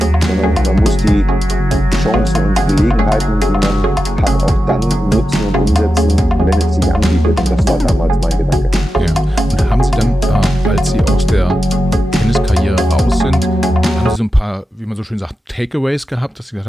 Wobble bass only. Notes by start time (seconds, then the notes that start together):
Already playing: D#2
0.56 B1
0.86 F#1
1.07 F#1
2.14 G#1
2.56 F#1
3.97 F#1
5.67 D#2
7.37 B1
7.67 E1
7.88 F#1
8.95 G#1
9.37 F#1
10.78 F#1
12.48 D#2